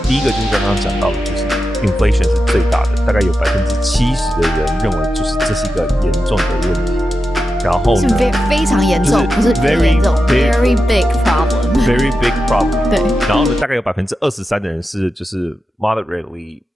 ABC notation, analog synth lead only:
X:1
M:4/4
L:1/8
Q:1/4=123
K:Gm
V:1 name="Analog synth lead"
g2 f2 d d2 c | B4 z2 d2 | a2 g2 e e2 d | c4 z2 f2 |
g2 a2 g2 f2 | d e d e f2 d2 | a2 g2 e c2 B |]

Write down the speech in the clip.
第一个就是刚刚讲到了，就是 inflation 是最大的，大概有百分之七十的人认为就是这是一个严重的问题。然后呢，是非常严重，不是 very 严重，very big problem，very big problem。对。然后呢，大概有百分之二十三的人是就是 moderately